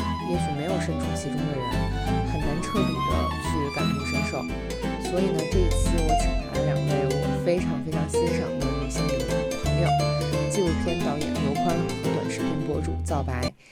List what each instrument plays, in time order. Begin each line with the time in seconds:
Already playing: upright bass E2
0.00 steel-string acoustic guitar E3 G#3 B3 E4 G#4, violin B5
0.19 steel-string acoustic guitar B3 E4 G#4, violin G#5
0.33 upright bass E2, steel-string acoustic guitar E3 G3 B3 D4 E4 G4 B4, violin G5
0.56 violin F5
0.68 steel-string acoustic guitar E3 G3 B3 D4 E4 G4 B4, violin E5
0.89 steel-string acoustic guitar B3 D4 G4, violin C#5
1.03 steel-string acoustic guitar E3 G3 B3 D4 E4 G4 B4, violin D5
1.24 steel-string acoustic guitar B3 D4 G4
1.37 upright bass A1, steel-string acoustic guitar E3 G3 C4 E4 A4
1.57 violin B5
1.71 upright bass G1, steel-string acoustic guitar E3 G3 C4 E4 A4, violin A5
1.93 steel-string acoustic guitar C4 E4 A4, violin F#5
2.05 upright bass A1, steel-string acoustic guitar E3 G3 C4 E4 A4, violin G5
2.26 steel-string acoustic guitar C4 E4 A4, violin G#5
2.40 upright bass B1, steel-string acoustic guitar B2 F#3 A3 D#4 F#4 B4, violin A5
2.61 violin C#6
2.75 upright bass C#2, steel-string acoustic guitar B2 F#3 A3 D#4 F#4 B4, violin D#6
2.95 steel-string acoustic guitar A3 D#4 F#4, violin C6
3.10 upright bass D#2, steel-string acoustic guitar B2 F#3 A3 D#4 F#4 B4, violin C#6
3.31 steel-string acoustic guitar A3 D#4 F#4, violin A5
3.44 upright bass E2, steel-string acoustic guitar E3 G#3 B3 E4 G#4, violin B5
3.66 violin D6
3.78 steel-string acoustic guitar E3 G#3 B3 E4 G#4, violin E6
4.00 steel-string acoustic guitar B3 E4 G#4, violin D6
4.14 steel-string acoustic guitar E3 G#3 B3 E4 G#4
4.34 steel-string acoustic guitar B3 E4 G#4
4.48 upright bass A1, steel-string acoustic guitar E3 G3 C4 E4 A4
4.70 steel-string acoustic guitar B4
4.83 steel-string acoustic guitar E3 G3 C4 E4 A4
5.04 steel-string acoustic guitar C4 E4 F#4 A4
5.16 steel-string acoustic guitar E3 G3 C4 E4 G4 A4
5.38 steel-string acoustic guitar C4 E4 A4 B4
5.51 upright bass F1, steel-string acoustic guitar F3 A3 C4 E4 A4
5.71 steel-string acoustic guitar C5
5.85 steel-string acoustic guitar F3 A3 C4 E4 A4 E5
5.98 steel-string acoustic guitar G5
6.07 steel-string acoustic guitar C4 E4 A4 F5
6.19 steel-string acoustic guitar F3 A3 C4 E4 A4 E5
6.41 steel-string acoustic guitar C4 E4 A4 D5
6.54 upright bass D2, steel-string acoustic guitar D3 G3 C4 D4 G4 C5
6.76 steel-string acoustic guitar E4
6.88 steel-string acoustic guitar D3 G3 C4 D4 G4
7.09 steel-string acoustic guitar C4 D4 G4 B4
7.22 steel-string acoustic guitar D3 G3 C4 D4 G4
7.44 steel-string acoustic guitar C4 D4 G4
7.57 upright bass E2, steel-string acoustic guitar E3 G#3 B3 E4 G#4
7.91 steel-string acoustic guitar E3 G#3 B3 E4 G#4
8.12 steel-string acoustic guitar B3 E4 G#4 A#4
8.26 steel-string acoustic guitar E3 G#3 B3 E4 G#4 B4
8.47 steel-string acoustic guitar B3 E4 G#4 C5
8.60 upright bass A1, steel-string acoustic guitar E3 A3 C4 E4 A4 D5
8.84 steel-string acoustic guitar E5
8.94 steel-string acoustic guitar E3 A3 C4 E4 A4 D5
9.09 steel-string acoustic guitar C5
9.14 steel-string acoustic guitar C4 E4 A4
9.20 steel-string acoustic guitar B4
9.28 steel-string acoustic guitar E3 A3 C4 E4 A4 C5
9.50 steel-string acoustic guitar C4 E4 A4 D5
9.63 upright bass D2, steel-string acoustic guitar D3 A3 D4 E4 A4 E5
9.86 steel-string acoustic guitar F5
9.98 steel-string acoustic guitar D3 A3 D4 E4 A4 D5
10.18 steel-string acoustic guitar D4 E4 A4 B4
10.31 steel-string acoustic guitar D3 A3 D4 E4 A4 C5
10.52 steel-string acoustic guitar D4 E4 A4
10.66 upright bass E2, steel-string acoustic guitar E3 G#3 B3 E4 G#4
10.88 steel-string acoustic guitar F4
10.99 steel-string acoustic guitar E3 G#3 B3 E4 G#4
11.21 steel-string acoustic guitar B3 D4 E4 G#4
11.35 steel-string acoustic guitar E3 G#3 B3 E4 G#4
11.54 steel-string acoustic guitar B3 E4 F4 G#4
11.69 upright bass A1, steel-string acoustic guitar E3 G3 C4 E4 G4 A4
11.89 steel-string acoustic guitar A4
12.04 steel-string acoustic guitar E3 G3 C4 E4 A4 A#4
12.24 steel-string acoustic guitar C4 E4 A4 C5
12.39 steel-string acoustic guitar E3 G3 C4 E4 A4
12.59 steel-string acoustic guitar C4 E4 A4
12.72 upright bass E2, steel-string acoustic guitar E3 B3 D4 G4
13.08 steel-string acoustic guitar E3 B3 D4 G4
13.29 steel-string acoustic guitar B3 D4 G4
13.42 steel-string acoustic guitar E3 B3 D4 G4 D5